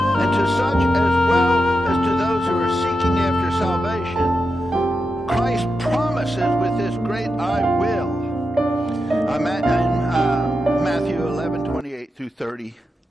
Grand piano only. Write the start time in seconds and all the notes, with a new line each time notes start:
Already playing: G1 G2 F3 A#3 D4
0.16 F3 A#3 D4
0.73 F1 F2
1.30 F3 C4 F4
1.88 F1 F2
2.46 F3 C4 F4
3.03 F1 F2
3.61 F3 C4 F4
4.16 F1 F2 A4 A5
4.72 F3 C4 F4 G4 G5
5.30 A#1 F4 F5
5.59 F3
5.85 D4 D#4 D#5
6.15 C4
6.41 D4 F4 F5
6.70 A#3
6.97 A3
7.25 D4
7.49 F2 F5
7.58 G5
7.63 F4 F5
7.78 F3
8.05 D4
8.32 C4
8.57 D4 D5
8.85 A#3
9.10 A3 D#4 D#5
9.39 D4
9.63 B1 F4 F5
9.92 F3
10.15 D4 G4 G5
10.43 C4
10.66 D4 D5
10.93 G3
11.18 F3
11.43 D4
11.68 C2